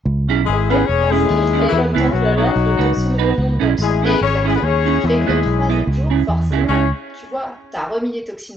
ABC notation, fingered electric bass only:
X:1
M:4/4
L:1/8
Q:"Swing" 1/4=145
K:C#m
V:1 name="Fingered electric bass" clef=bass
C,, B,,, G,,,2 E,,,2 D,,2 | E,, C,, B,,,2 B,,, C,, B,,,2 | C,, B,,, A,,,2 G,,,2 D,,2 | E,, D,, B,,,2 C,,2 E,, C,, |
C,, z6 z |]